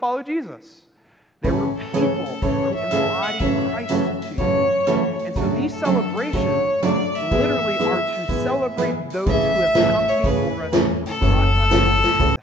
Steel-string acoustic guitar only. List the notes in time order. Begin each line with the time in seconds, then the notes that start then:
1.43 A2 C#3 E3 A3 C#4 G#4
1.93 A2 C#3 E3 A3 C#4 G#4
2.42 A2 C#3 E3 A3 C#4 G#4
2.92 A2 C#3 E3 A3 C#4 G#4
3.40 F#2 C#3 E3 A3 C#4 F#4
3.89 F#2 C#3 E3 A3 C#4 F#4
4.39 F#2 C#3 E3 A3 C#4 F#4
4.87 F#2 C#3 E3 A3 C#4 F#4
5.36 F#2 C#3 F#3 A3 D4 F#4
5.85 F#2 C#3 F#3 A3 D4 F#4
6.33 F#2 C#3 F#3 A3 D4 F#4
6.82 F#2 C#3 F#3 A3 D4 F#4
7.31 E3 G#3 B3 E4 G#4
7.79 E3 G#3 B3 E4 G#4
8.29 E3 G#3 B3 E4 G#4
8.77 E3 G#3 B3 E4 G#4
9.26 C#3 E3 A3 C#4 G#4
9.75 C#3 E3 A3 C#4 G#4
10.24 C#3 E3 A3 C#4 G#4
10.72 C#3 E3 A3 C#4 G#4
11.21 C#3 E3 A3 C#4 F#4
11.71 C#3 E3 A3 C#4 F#4
12.19 C#3 E3 A3 C#4 F#4